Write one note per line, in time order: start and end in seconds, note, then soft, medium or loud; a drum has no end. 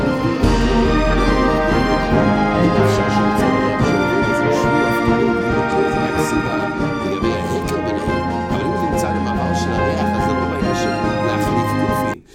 0.00 0.20 D3 medium
0.00 0.21 G#3 medium
0.00 0.39 C4 medium
0.00 0.21 D4 medium
0.00 0.39 C6 loud
0.20 0.28 A#1 medium
0.20 0.29 A#2 medium
0.20 0.42 D#3 medium
0.20 0.28 G#3 medium
0.20 0.28 F4 medium
0.41 0.50 D#2 loud
0.41 0.63 D#3 medium
0.41 0.85 A#3 loud
0.41 2.08 A#3 medium
0.41 3.76 D#4 loud
0.41 3.76 D#4 medium
0.41 2.08 G4 medium
0.41 2.09 G4 medium
0.41 2.07 A#4 medium
0.41 3.76 D#5 medium
0.41 0.84 A#5 loud
0.41 concert bass drum medium
0.41 snare medium
0.41 crash medium
0.63 0.71 D#2 medium
0.63 0.72 D#3 medium
0.63 snare medium
0.75 snare medium
0.84 0.93 D#2 medium
0.84 0.94 D#3 medium
0.84 1.18 D#4 loud
0.84 1.17 D#6 loud
0.84 concert bass drum medium
0.84 snare medium
1.06 1.14 D#2 medium
1.06 1.27 D#3 medium
1.17 1.28 D4 medium
1.17 1.28 D6 loud
1.17 snare medium
1.27 1.49 C4 loud
1.27 1.73 D#5 medium
1.27 1.49 C6 loud
1.27 concert bass drum medium
1.27 snare medium
1.48 1.57 D#2 medium
1.48 1.58 D#3 medium
1.48 1.71 A#3 loud
1.48 1.56 A#5 loud
1.48 snare medium
1.60 snare medium
1.69 1.78 D#2 loud
1.69 1.90 D#3 loud
1.69 2.01 C4 medium
1.69 2.15 G5 loud
1.69 2.01 C6 loud
1.69 concert bass drum medium
1.69 snare medium
1.91 1.99 D#2 medium
1.91 2.00 D#3 medium
2.03 2.12 A#3 loud
2.03 2.13 A#5 loud
2.03 snare medium
2.12 2.20 G#1 loud
2.12 2.32 C3 medium
2.12 2.54 G#3 loud
2.12 3.80 C4 loud
2.12 3.77 G#4 medium
2.12 3.80 C5 medium
2.12 3.77 C5 loud
2.12 2.57 F5 loud
2.12 2.54 G#5 loud
2.12 concert bass drum medium
2.12 snare medium
2.33 2.41 G#1 medium
2.33 2.42 C3 medium
2.33 snare medium
2.54 2.63 G#1 medium
2.54 2.62 D#3 medium
2.54 2.63 F3 loud
2.54 2.97 D#5 medium
2.54 2.86 F5 loud
2.54 concert bass drum medium
2.54 snare medium
2.76 2.84 G#1 loud
2.76 2.95 C3 loud
2.87 2.97 G3 medium
2.87 2.98 G5 loud
2.97 3.39 G#3 loud
2.97 3.38 F5 loud
2.97 3.39 G#5 loud
2.97 concert bass drum medium
3.17 3.25 G#1 medium
3.17 3.25 D#3 medium
3.17 snare medium
3.38 3.46 G#1 loud
3.38 3.58 C3 loud
3.38 3.60 C4 loud
3.38 3.80 D#5 medium
3.38 3.60 C6 loud
3.38 concert bass drum medium
3.38 snare medium
3.59 3.67 G#1 medium
3.59 3.67 C3 medium
3.59 snare medium
3.79 3.87 A#1 loud
3.79 4.00 D3 medium
3.79 6.97 A#3 loud
3.79 5.47 D4 medium
3.79 4.20 D4 loud
3.79 5.46 F4 medium
3.79 6.97 A#4 medium
3.79 6.98 A#4 medium
3.79 6.97 A#4 medium
3.79 4.64 D5 medium
3.79 5.47 F5 medium
3.79 4.20 D6 loud
3.79 concert bass drum medium
3.79 snare medium
4.01 4.09 A#1 medium
4.01 4.10 F3 medium
4.01 snare medium
4.12 snare medium
4.21 4.29 A#1 medium
4.21 4.31 A#3 medium
4.21 4.54 D4 loud
4.21 4.31 D6 loud
4.21 concert bass drum medium
4.21 snare medium
4.42 4.50 A#1 medium
4.42 4.63 D3 medium
4.53 4.65 C4 medium
4.53 4.59 C6 loud
4.53 snare medium
4.64 5.07 D4 medium
4.64 5.06 F5 medium
4.64 5.06 D6 loud
4.64 concert bass drum medium
4.64 snare medium
4.85 4.93 A#1 medium
4.85 4.94 A#3 medium
4.85 snare medium
4.97 snare soft
5.07 5.15 A#1 medium
5.07 5.27 D3 medium
5.07 5.39 A#3 medium
5.07 5.52 F5 medium
5.07 5.39 A#5 loud
5.07 concert bass drum medium
5.07 snare medium
5.28 5.36 A#1 soft
5.28 5.36 F3 medium
5.40 5.44 D4 medium
5.40 5.50 D6 medium
5.40 snare medium
5.48 5.57 D#2 medium
5.48 5.70 D#3 medium
5.48 6.77 D#4 medium
5.48 6.98 G4 medium
5.48 7.00 G4 medium
5.48 6.98 G5 medium
5.48 7.01 G5 medium
5.48 6.80 D#6 loud
5.48 concert bass drum medium
5.48 snare medium
5.71 5.79 D#2 medium
5.71 5.80 G3 soft
5.71 snare medium
5.93 6.01 D#2 medium
5.93 6.02 A#3 soft
5.93 concert bass drum medium
5.93 snare medium
6.14 6.22 D#2 medium
6.14 6.35 D#3 medium
6.37 concert bass drum medium
6.57 6.65 D#2 medium
6.57 6.67 A#3 medium
6.57 snare medium
6.78 6.86 D#2 medium
6.78 7.00 D#3 medium
6.78 7.22 D4 medium
6.78 7.21 D6 loud
6.78 concert bass drum medium
6.78 snare medium
7.00 7.08 D#2 soft
7.00 7.10 G3 medium
7.00 snare medium
7.20 7.60 F2 medium
7.20 7.36 G#3 medium
7.20 7.32 G#3 medium
7.20 7.65 C4 medium
7.20 7.36 F4 medium
7.20 7.32 F4 medium
7.20 7.31 G#4 medium
7.20 7.30 C5 medium
7.20 10.57 C5 medium
7.20 7.38 C5 medium
7.20 10.57 G#5 medium
7.20 7.66 C6 medium
7.20 concert bass drum medium
7.20 snare medium
7.20 crash soft
7.44 7.53 G#3 soft
7.44 7.53 F4 soft
7.44 7.52 G#4 soft
7.44 7.52 C5 soft
7.44 snare medium
7.55 snare soft
7.64 8.02 F2 medium
7.64 7.74 G#3 medium
7.64 7.97 D#4 medium
7.64 7.75 F4 medium
7.64 7.73 G#4 soft
7.64 7.73 C5 soft
7.64 7.73 D#6 medium
7.64 concert bass drum medium
7.64 snare medium
7.87 7.95 G#3 soft
7.87 7.95 F4 medium
7.87 7.95 G#4 soft
7.87 7.95 C5 soft
7.97 8.08 D4 medium
7.97 8.02 D6 medium
7.97 snare medium
8.07 8.45 F2 medium
8.07 8.22 G#3 medium
8.07 8.16 G#3 medium
8.07 8.29 C4 medium
8.07 8.22 F4 medium
8.07 8.16 F4 soft
8.07 8.15 G#4 medium
8.07 8.15 C5 medium
8.07 8.23 C5 medium
8.07 8.52 F5 medium
8.07 8.29 C6 loud
8.07 concert bass drum medium
8.07 snare medium
8.29 8.38 G#3 soft
8.29 8.50 A#3 medium
8.29 8.37 F4 soft
8.29 8.38 G#4 soft
8.29 8.37 C5 soft
8.29 8.50 A#5 medium
8.29 snare medium
8.39 snare soft
8.49 8.87 F2 medium
8.49 8.58 G#3 soft
8.49 8.58 C4 medium
8.49 8.58 F4 soft
8.49 8.58 G#4 medium
8.49 8.58 C5 medium
8.49 8.94 D5 medium
8.49 8.82 C6 medium
8.49 concert bass drum medium
8.49 snare medium
8.71 8.79 G#3 soft
8.71 8.79 F4 medium
8.71 8.79 G#4 medium
8.71 8.79 C5 medium
8.82 8.92 A#3 medium
8.82 8.87 A#5 medium
8.82 snare medium
8.90 9.29 F2 medium
8.90 9.06 G#3 medium
8.90 9.00 G#3 medium
8.90 9.35 G#3 medium
8.90 9.06 F4 medium
8.90 9.00 F4 medium
8.90 9.01 G#4 medium
8.90 9.35 C5 medium
8.90 9.07 C5 medium
8.90 9.01 C5 medium
8.90 9.34 G#5 medium
8.90 concert bass drum medium
8.90 snare medium
9.12 9.20 G#3 soft
9.12 9.20 F4 medium
9.12 9.23 G#4 soft
9.12 9.23 C5 soft
9.12 snare soft
9.34 9.71 F2 medium
9.34 9.66 F3 medium
9.34 9.42 G#3 medium
9.34 9.42 F4 medium
9.34 9.43 G#4 medium
9.34 9.43 C5 medium
9.34 9.66 F5 medium
9.34 10.18 G#5 medium
9.34 concert bass drum medium
9.34 snare medium
9.55 9.63 G#3 medium
9.55 9.63 F4 medium
9.55 9.64 G#4 medium
9.55 9.65 C5 soft
9.67 9.77 G3 medium
9.67 9.77 G5 medium
9.75 10.13 F2 medium
9.75 9.83 G#3 medium
9.75 10.18 G#3 medium
9.75 9.92 G#3 medium
9.75 9.84 F4 medium
9.75 9.92 F4 medium
9.75 9.85 G#4 medium
9.75 9.92 C5 medium
9.75 9.86 C5 medium
9.75 10.19 G#5 medium
9.75 concert bass drum medium
9.98 10.06 G#3 medium
9.98 10.06 F4 medium
9.98 10.06 G#4 medium
9.98 10.07 C5 medium
9.98 snare medium
10.19 10.56 F2 medium
10.19 10.27 G#3 medium
10.19 10.40 C4 medium
10.19 10.28 F4 medium
10.19 10.27 G#4 medium
10.19 10.27 C5 medium
10.19 10.60 F5 medium
10.19 10.40 C6 medium
10.19 concert bass drum medium
10.19 snare medium
10.40 10.50 G#3 medium
10.40 10.50 F4 medium
10.40 10.48 G#4 medium
10.40 10.48 C5 medium
10.40 snare soft
10.60 10.98 G#1 medium
10.60 11.00 G#3 medium
10.60 10.69 G#3 medium
10.60 11.00 D#4 medium
10.60 10.70 D#4 medium
10.60 11.00 F4 medium
10.60 10.69 G#4 medium
10.60 12.14 C5 medium
10.60 10.69 C5 medium
10.60 11.01 C5 medium
10.60 11.05 D#5 medium
10.60 12.14 G#5 medium
10.60 11.00 F6 loud
10.60 concert bass drum medium
10.60 snare medium
10.82 10.91 G#3 medium
10.82 10.91 D#4 medium
10.82 10.90 G#4 medium
10.82 10.90 C5 medium
10.82 snare soft
10.93 snare soft
11.02 11.40 G#1 medium
11.02 11.44 G#3 medium
11.02 11.12 G#3 medium
11.02 11.44 D#4 medium
11.02 11.12 D#4 medium
11.02 11.45 D#4 medium
11.02 11.10 G#4 medium
11.02 11.10 C5 medium
11.02 11.45 C5 medium
11.02 11.46 D#6 medium
11.02 concert bass drum medium
11.02 snare medium
11.23 11.34 G#3 medium
11.23 11.33 D#4 medium
11.23 11.32 G#4 medium
11.23 11.31 C5 medium
11.36 snare soft
11.45 11.83 G#1 medium
11.45 12.14 G#3 medium
11.45 11.55 G#3 medium
11.45 12.09 C4 medium
11.45 12.14 D#4 medium
11.45 11.55 D#4 medium
11.45 11.53 G#4 medium
11.45 11.54 C5 medium
11.45 12.14 C5 medium
11.45 12.14 D#5 medium
11.45 12.10 C6 loud
11.45 concert bass drum medium
11.45 snare medium
11.66 11.76 G#3 medium
11.66 11.75 D#4 medium
11.66 11.75 G#4 soft
11.66 11.74 C5 soft
11.66 snare medium
11.78 snare soft
11.87 12.14 G#1 medium
11.87 11.96 G#3 medium
11.87 11.96 D#4 medium
11.87 11.96 G#4 medium
11.87 11.95 C5 soft
11.87 concert bass drum medium
11.87 snare medium
12.10 12.14 G#3 soft
12.10 12.14 A#3 medium
12.10 12.14 D#4 soft
12.10 12.14 G#4 soft
12.10 12.14 C5 soft